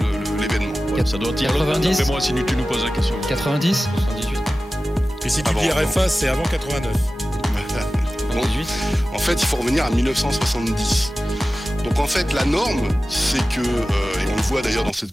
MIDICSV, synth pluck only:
0, 0, Header, 1, 2, 480
1, 0, Start_track
1, 0, Key_signature, 5, "minor"
1, 0, Tempo, 495868
1, 8, Time_signature, 4, 2, 24, 8
1, 14419, End_track
2, 0, Start_track
2, 0, Title_t, "Synth pluck"
2, 0, Program_c, 0, 84
2, 7, Note_on_c, 0, 68, 81
2, 99, Note_off_c, 0, 68, 0
2, 131, Note_on_c, 0, 75, 102
2, 218, Note_off_c, 0, 75, 0
2, 246, Note_on_c, 0, 80, 76
2, 309, Note_off_c, 0, 80, 0
2, 371, Note_on_c, 0, 68, 103
2, 429, Note_off_c, 0, 68, 0
2, 487, Note_on_c, 0, 68, 81
2, 579, Note_off_c, 0, 68, 0
2, 610, Note_on_c, 0, 68, 77
2, 669, Note_off_c, 0, 68, 0
2, 727, Note_on_c, 0, 68, 76
2, 764, Note_off_c, 0, 68, 0
2, 850, Note_on_c, 0, 68, 78
2, 908, Note_off_c, 0, 68, 0
2, 966, Note_on_c, 0, 68, 84
2, 1004, Note_off_c, 0, 68, 0
2, 1089, Note_on_c, 0, 83, 72
2, 1177, Note_off_c, 0, 83, 0
2, 1206, Note_on_c, 0, 80, 77
2, 1268, Note_off_c, 0, 80, 0
2, 1330, Note_on_c, 0, 68, 78
2, 1388, Note_off_c, 0, 68, 0
2, 1446, Note_on_c, 0, 68, 105
2, 1508, Note_off_c, 0, 68, 0
2, 1569, Note_on_c, 0, 80, 102
2, 1628, Note_off_c, 0, 80, 0
2, 1686, Note_on_c, 0, 68, 76
2, 1724, Note_off_c, 0, 68, 0
2, 1810, Note_on_c, 0, 75, 76
2, 1898, Note_off_c, 0, 75, 0
2, 1928, Note_on_c, 0, 68, 86
2, 2020, Note_off_c, 0, 68, 0
2, 2051, Note_on_c, 0, 75, 99
2, 2138, Note_off_c, 0, 75, 0
2, 2168, Note_on_c, 0, 80, 76
2, 2229, Note_off_c, 0, 80, 0
2, 2290, Note_on_c, 0, 68, 100
2, 2349, Note_off_c, 0, 68, 0
2, 2407, Note_on_c, 0, 68, 83
2, 2500, Note_off_c, 0, 68, 0
2, 2530, Note_on_c, 0, 68, 80
2, 2589, Note_off_c, 0, 68, 0
2, 2647, Note_on_c, 0, 68, 77
2, 2684, Note_off_c, 0, 68, 0
2, 2770, Note_on_c, 0, 68, 77
2, 2828, Note_off_c, 0, 68, 0
2, 2887, Note_on_c, 0, 68, 89
2, 2924, Note_off_c, 0, 68, 0
2, 3010, Note_on_c, 0, 83, 77
2, 3098, Note_off_c, 0, 83, 0
2, 3128, Note_on_c, 0, 71, 103
2, 3165, Note_off_c, 0, 71, 0
2, 3252, Note_on_c, 0, 80, 77
2, 3338, Note_off_c, 0, 80, 0
2, 3367, Note_on_c, 0, 68, 84
2, 3429, Note_off_c, 0, 68, 0
2, 3491, Note_on_c, 0, 83, 75
2, 3549, Note_off_c, 0, 83, 0
2, 3607, Note_on_c, 0, 75, 103
2, 3669, Note_off_c, 0, 75, 0
2, 3730, Note_on_c, 0, 80, 101
2, 3765, Note_off_c, 0, 80, 0
2, 3847, Note_on_c, 0, 68, 84
2, 3847, Note_on_c, 0, 80, 59
2, 3940, Note_off_c, 0, 68, 0
2, 3940, Note_off_c, 0, 80, 0
2, 3970, Note_on_c, 0, 87, 73
2, 3971, Note_on_c, 0, 75, 101
2, 4058, Note_off_c, 0, 75, 0
2, 4058, Note_off_c, 0, 87, 0
2, 4088, Note_on_c, 0, 80, 76
2, 4088, Note_on_c, 0, 92, 54
2, 4149, Note_off_c, 0, 80, 0
2, 4149, Note_off_c, 0, 92, 0
2, 4211, Note_on_c, 0, 68, 105
2, 4211, Note_on_c, 0, 80, 74
2, 4269, Note_off_c, 0, 68, 0
2, 4269, Note_off_c, 0, 80, 0
2, 4327, Note_on_c, 0, 68, 85
2, 4328, Note_on_c, 0, 80, 58
2, 4420, Note_off_c, 0, 68, 0
2, 4420, Note_off_c, 0, 80, 0
2, 4451, Note_on_c, 0, 68, 81
2, 4451, Note_on_c, 0, 80, 57
2, 4509, Note_off_c, 0, 68, 0
2, 4509, Note_off_c, 0, 80, 0
2, 4567, Note_on_c, 0, 68, 78
2, 4567, Note_on_c, 0, 80, 54
2, 4604, Note_off_c, 0, 68, 0
2, 4604, Note_off_c, 0, 80, 0
2, 4691, Note_on_c, 0, 68, 75
2, 4691, Note_on_c, 0, 80, 54
2, 4749, Note_off_c, 0, 68, 0
2, 4749, Note_off_c, 0, 80, 0
2, 4807, Note_on_c, 0, 80, 60
2, 4808, Note_on_c, 0, 68, 87
2, 4844, Note_off_c, 0, 80, 0
2, 4845, Note_off_c, 0, 68, 0
2, 4931, Note_on_c, 0, 83, 74
2, 5018, Note_off_c, 0, 83, 0
2, 5047, Note_on_c, 0, 80, 79
2, 5047, Note_on_c, 0, 92, 55
2, 5109, Note_off_c, 0, 80, 0
2, 5109, Note_off_c, 0, 92, 0
2, 5171, Note_on_c, 0, 68, 76
2, 5171, Note_on_c, 0, 80, 52
2, 5229, Note_off_c, 0, 68, 0
2, 5229, Note_off_c, 0, 80, 0
2, 5288, Note_on_c, 0, 80, 71
2, 5289, Note_on_c, 0, 68, 103
2, 5349, Note_off_c, 0, 80, 0
2, 5350, Note_off_c, 0, 68, 0
2, 5412, Note_on_c, 0, 80, 102
2, 5412, Note_on_c, 0, 92, 70
2, 5469, Note_off_c, 0, 80, 0
2, 5470, Note_off_c, 0, 92, 0
2, 5527, Note_on_c, 0, 68, 76
2, 5527, Note_on_c, 0, 80, 52
2, 5564, Note_off_c, 0, 68, 0
2, 5564, Note_off_c, 0, 80, 0
2, 5651, Note_on_c, 0, 75, 75
2, 5651, Note_on_c, 0, 87, 54
2, 5738, Note_off_c, 0, 75, 0
2, 5738, Note_off_c, 0, 87, 0
2, 5767, Note_on_c, 0, 68, 83
2, 5767, Note_on_c, 0, 80, 59
2, 5859, Note_off_c, 0, 68, 0
2, 5859, Note_off_c, 0, 80, 0
2, 5891, Note_on_c, 0, 75, 101
2, 5891, Note_on_c, 0, 87, 72
2, 5978, Note_off_c, 0, 75, 0
2, 5978, Note_off_c, 0, 87, 0
2, 6008, Note_on_c, 0, 80, 78
2, 6008, Note_on_c, 0, 92, 54
2, 6069, Note_off_c, 0, 80, 0
2, 6069, Note_off_c, 0, 92, 0
2, 6131, Note_on_c, 0, 68, 102
2, 6131, Note_on_c, 0, 80, 74
2, 6189, Note_off_c, 0, 68, 0
2, 6189, Note_off_c, 0, 80, 0
2, 6248, Note_on_c, 0, 68, 82
2, 6248, Note_on_c, 0, 80, 59
2, 6340, Note_off_c, 0, 68, 0
2, 6340, Note_off_c, 0, 80, 0
2, 6371, Note_on_c, 0, 68, 82
2, 6371, Note_on_c, 0, 80, 55
2, 6429, Note_off_c, 0, 68, 0
2, 6429, Note_off_c, 0, 80, 0
2, 6488, Note_on_c, 0, 68, 78
2, 6488, Note_on_c, 0, 80, 53
2, 6524, Note_off_c, 0, 80, 0
2, 6525, Note_off_c, 0, 68, 0
2, 6612, Note_on_c, 0, 68, 79
2, 6612, Note_on_c, 0, 80, 55
2, 6669, Note_off_c, 0, 80, 0
2, 6670, Note_off_c, 0, 68, 0
2, 6727, Note_on_c, 0, 68, 86
2, 6728, Note_on_c, 0, 80, 60
2, 6764, Note_off_c, 0, 68, 0
2, 6764, Note_off_c, 0, 80, 0
2, 6851, Note_on_c, 0, 83, 75
2, 6938, Note_off_c, 0, 83, 0
2, 6967, Note_on_c, 0, 80, 75
2, 6967, Note_on_c, 0, 92, 55
2, 7029, Note_off_c, 0, 80, 0
2, 7029, Note_off_c, 0, 92, 0
2, 7090, Note_on_c, 0, 68, 78
2, 7090, Note_on_c, 0, 80, 54
2, 7148, Note_off_c, 0, 68, 0
2, 7148, Note_off_c, 0, 80, 0
2, 7207, Note_on_c, 0, 68, 106
2, 7207, Note_on_c, 0, 80, 72
2, 7269, Note_off_c, 0, 68, 0
2, 7269, Note_off_c, 0, 80, 0
2, 7330, Note_on_c, 0, 80, 103
2, 7330, Note_on_c, 0, 92, 71
2, 7389, Note_off_c, 0, 80, 0
2, 7389, Note_off_c, 0, 92, 0
2, 7447, Note_on_c, 0, 68, 76
2, 7447, Note_on_c, 0, 80, 54
2, 7484, Note_off_c, 0, 68, 0
2, 7484, Note_off_c, 0, 80, 0
2, 7570, Note_on_c, 0, 75, 76
2, 7570, Note_on_c, 0, 87, 55
2, 7657, Note_off_c, 0, 87, 0
2, 7658, Note_off_c, 0, 75, 0
2, 7686, Note_on_c, 0, 68, 84
2, 7686, Note_on_c, 0, 80, 60
2, 7779, Note_off_c, 0, 68, 0
2, 7779, Note_off_c, 0, 80, 0
2, 7809, Note_on_c, 0, 75, 102
2, 7810, Note_on_c, 0, 87, 72
2, 7897, Note_off_c, 0, 75, 0
2, 7897, Note_off_c, 0, 87, 0
2, 7926, Note_on_c, 0, 80, 78
2, 7927, Note_on_c, 0, 92, 55
2, 7988, Note_off_c, 0, 80, 0
2, 7989, Note_off_c, 0, 92, 0
2, 8050, Note_on_c, 0, 68, 104
2, 8050, Note_on_c, 0, 80, 71
2, 8108, Note_off_c, 0, 80, 0
2, 8109, Note_off_c, 0, 68, 0
2, 8166, Note_on_c, 0, 80, 59
2, 8167, Note_on_c, 0, 68, 82
2, 8259, Note_off_c, 0, 68, 0
2, 8259, Note_off_c, 0, 80, 0
2, 8290, Note_on_c, 0, 68, 80
2, 8290, Note_on_c, 0, 80, 57
2, 8348, Note_off_c, 0, 80, 0
2, 8349, Note_off_c, 0, 68, 0
2, 8407, Note_on_c, 0, 68, 78
2, 8407, Note_on_c, 0, 80, 53
2, 8444, Note_off_c, 0, 68, 0
2, 8444, Note_off_c, 0, 80, 0
2, 8530, Note_on_c, 0, 68, 78
2, 8530, Note_on_c, 0, 80, 54
2, 8589, Note_off_c, 0, 68, 0
2, 8589, Note_off_c, 0, 80, 0
2, 8647, Note_on_c, 0, 68, 84
2, 8647, Note_on_c, 0, 80, 60
2, 8684, Note_off_c, 0, 68, 0
2, 8684, Note_off_c, 0, 80, 0
2, 8770, Note_on_c, 0, 83, 76
2, 8858, Note_off_c, 0, 83, 0
2, 8887, Note_on_c, 0, 80, 76
2, 8887, Note_on_c, 0, 92, 54
2, 8949, Note_off_c, 0, 80, 0
2, 8949, Note_off_c, 0, 92, 0
2, 9010, Note_on_c, 0, 68, 77
2, 9010, Note_on_c, 0, 80, 56
2, 9069, Note_off_c, 0, 68, 0
2, 9069, Note_off_c, 0, 80, 0
2, 9127, Note_on_c, 0, 80, 74
2, 9128, Note_on_c, 0, 68, 106
2, 9189, Note_off_c, 0, 68, 0
2, 9189, Note_off_c, 0, 80, 0
2, 9251, Note_on_c, 0, 80, 100
2, 9251, Note_on_c, 0, 92, 73
2, 9309, Note_off_c, 0, 80, 0
2, 9309, Note_off_c, 0, 92, 0
2, 9367, Note_on_c, 0, 80, 55
2, 9368, Note_on_c, 0, 68, 76
2, 9404, Note_off_c, 0, 68, 0
2, 9404, Note_off_c, 0, 80, 0
2, 9490, Note_on_c, 0, 75, 77
2, 9490, Note_on_c, 0, 87, 53
2, 9578, Note_off_c, 0, 75, 0
2, 9578, Note_off_c, 0, 87, 0
2, 9608, Note_on_c, 0, 68, 81
2, 9608, Note_on_c, 0, 80, 58
2, 9700, Note_off_c, 0, 68, 0
2, 9700, Note_off_c, 0, 80, 0
2, 9730, Note_on_c, 0, 75, 102
2, 9730, Note_on_c, 0, 87, 70
2, 9818, Note_off_c, 0, 75, 0
2, 9818, Note_off_c, 0, 87, 0
2, 9847, Note_on_c, 0, 80, 75
2, 9847, Note_on_c, 0, 92, 53
2, 9909, Note_off_c, 0, 80, 0
2, 9909, Note_off_c, 0, 92, 0
2, 9969, Note_on_c, 0, 80, 73
2, 9970, Note_on_c, 0, 68, 101
2, 10028, Note_off_c, 0, 68, 0
2, 10028, Note_off_c, 0, 80, 0
2, 10087, Note_on_c, 0, 68, 86
2, 10087, Note_on_c, 0, 80, 58
2, 10180, Note_off_c, 0, 68, 0
2, 10180, Note_off_c, 0, 80, 0
2, 10210, Note_on_c, 0, 68, 78
2, 10210, Note_on_c, 0, 80, 56
2, 10269, Note_off_c, 0, 68, 0
2, 10269, Note_off_c, 0, 80, 0
2, 10327, Note_on_c, 0, 68, 76
2, 10327, Note_on_c, 0, 80, 52
2, 10364, Note_off_c, 0, 68, 0
2, 10364, Note_off_c, 0, 80, 0
2, 10451, Note_on_c, 0, 68, 77
2, 10451, Note_on_c, 0, 80, 53
2, 10509, Note_off_c, 0, 68, 0
2, 10509, Note_off_c, 0, 80, 0
2, 10567, Note_on_c, 0, 80, 60
2, 10568, Note_on_c, 0, 68, 86
2, 10604, Note_off_c, 0, 68, 0
2, 10604, Note_off_c, 0, 80, 0
2, 10690, Note_on_c, 0, 83, 74
2, 10778, Note_off_c, 0, 83, 0
2, 10807, Note_on_c, 0, 80, 80
2, 10807, Note_on_c, 0, 92, 54
2, 10869, Note_off_c, 0, 80, 0
2, 10869, Note_off_c, 0, 92, 0
2, 10931, Note_on_c, 0, 68, 79
2, 10931, Note_on_c, 0, 80, 54
2, 10989, Note_off_c, 0, 68, 0
2, 10989, Note_off_c, 0, 80, 0
2, 11047, Note_on_c, 0, 80, 72
2, 11048, Note_on_c, 0, 68, 100
2, 11109, Note_off_c, 0, 68, 0
2, 11109, Note_off_c, 0, 80, 0
2, 11170, Note_on_c, 0, 80, 100
2, 11170, Note_on_c, 0, 92, 71
2, 11229, Note_off_c, 0, 80, 0
2, 11229, Note_off_c, 0, 92, 0
2, 11287, Note_on_c, 0, 68, 77
2, 11287, Note_on_c, 0, 80, 55
2, 11324, Note_off_c, 0, 68, 0
2, 11324, Note_off_c, 0, 80, 0
2, 11411, Note_on_c, 0, 75, 74
2, 11411, Note_on_c, 0, 87, 54
2, 11498, Note_off_c, 0, 75, 0
2, 11498, Note_off_c, 0, 87, 0
2, 11527, Note_on_c, 0, 68, 82
2, 11527, Note_on_c, 0, 80, 58
2, 11619, Note_off_c, 0, 68, 0
2, 11619, Note_off_c, 0, 80, 0
2, 11650, Note_on_c, 0, 75, 100
2, 11650, Note_on_c, 0, 87, 71
2, 11737, Note_off_c, 0, 87, 0
2, 11738, Note_off_c, 0, 75, 0
2, 11767, Note_on_c, 0, 80, 79
2, 11767, Note_on_c, 0, 92, 54
2, 11829, Note_off_c, 0, 80, 0
2, 11829, Note_off_c, 0, 92, 0
2, 11890, Note_on_c, 0, 68, 102
2, 11890, Note_on_c, 0, 80, 72
2, 11948, Note_off_c, 0, 68, 0
2, 11948, Note_off_c, 0, 80, 0
2, 12006, Note_on_c, 0, 68, 81
2, 12006, Note_on_c, 0, 80, 58
2, 12099, Note_off_c, 0, 68, 0
2, 12099, Note_off_c, 0, 80, 0
2, 12130, Note_on_c, 0, 68, 78
2, 12130, Note_on_c, 0, 80, 55
2, 12188, Note_off_c, 0, 68, 0
2, 12188, Note_off_c, 0, 80, 0
2, 12247, Note_on_c, 0, 68, 75
2, 12247, Note_on_c, 0, 80, 54
2, 12284, Note_off_c, 0, 68, 0
2, 12284, Note_off_c, 0, 80, 0
2, 12370, Note_on_c, 0, 68, 77
2, 12370, Note_on_c, 0, 80, 55
2, 12428, Note_off_c, 0, 68, 0
2, 12429, Note_off_c, 0, 80, 0
2, 12486, Note_on_c, 0, 68, 88
2, 12486, Note_on_c, 0, 80, 60
2, 12524, Note_off_c, 0, 68, 0
2, 12524, Note_off_c, 0, 80, 0
2, 12609, Note_on_c, 0, 82, 76
2, 12609, Note_on_c, 0, 94, 52
2, 12697, Note_off_c, 0, 82, 0
2, 12697, Note_off_c, 0, 94, 0
2, 12725, Note_on_c, 0, 80, 77
2, 12725, Note_on_c, 0, 92, 54
2, 12788, Note_off_c, 0, 80, 0
2, 12788, Note_off_c, 0, 92, 0
2, 12849, Note_on_c, 0, 82, 55
2, 12850, Note_on_c, 0, 70, 79
2, 12908, Note_off_c, 0, 70, 0
2, 12908, Note_off_c, 0, 82, 0
2, 12966, Note_on_c, 0, 68, 102
2, 12966, Note_on_c, 0, 80, 74
2, 13028, Note_off_c, 0, 68, 0
2, 13028, Note_off_c, 0, 80, 0
2, 13090, Note_on_c, 0, 80, 103
2, 13090, Note_on_c, 0, 92, 72
2, 13148, Note_off_c, 0, 80, 0
2, 13149, Note_off_c, 0, 92, 0
2, 13207, Note_on_c, 0, 68, 76
2, 13207, Note_on_c, 0, 80, 55
2, 13244, Note_off_c, 0, 68, 0
2, 13244, Note_off_c, 0, 80, 0
2, 13330, Note_on_c, 0, 75, 78
2, 13330, Note_on_c, 0, 87, 54
2, 13417, Note_off_c, 0, 87, 0
2, 13418, Note_off_c, 0, 75, 0
2, 13446, Note_on_c, 0, 68, 83
2, 13446, Note_on_c, 0, 80, 60
2, 13539, Note_off_c, 0, 68, 0
2, 13539, Note_off_c, 0, 80, 0
2, 13568, Note_on_c, 0, 75, 103
2, 13569, Note_on_c, 0, 87, 70
2, 13657, Note_off_c, 0, 75, 0
2, 13657, Note_off_c, 0, 87, 0
2, 13686, Note_on_c, 0, 80, 78
2, 13686, Note_on_c, 0, 92, 53
2, 13748, Note_off_c, 0, 80, 0
2, 13748, Note_off_c, 0, 92, 0
2, 13809, Note_on_c, 0, 80, 73
2, 13810, Note_on_c, 0, 68, 103
2, 13868, Note_off_c, 0, 80, 0
2, 13869, Note_off_c, 0, 68, 0
2, 13926, Note_on_c, 0, 68, 86
2, 13926, Note_on_c, 0, 80, 58
2, 14019, Note_off_c, 0, 68, 0
2, 14019, Note_off_c, 0, 80, 0
2, 14049, Note_on_c, 0, 68, 82
2, 14049, Note_on_c, 0, 80, 55
2, 14108, Note_off_c, 0, 68, 0
2, 14108, Note_off_c, 0, 80, 0
2, 14166, Note_on_c, 0, 68, 79
2, 14166, Note_on_c, 0, 80, 54
2, 14203, Note_off_c, 0, 80, 0
2, 14204, Note_off_c, 0, 68, 0
2, 14289, Note_on_c, 0, 68, 80
2, 14289, Note_on_c, 0, 80, 56
2, 14348, Note_off_c, 0, 68, 0
2, 14348, Note_off_c, 0, 80, 0
2, 14419, End_track
0, 0, End_of_file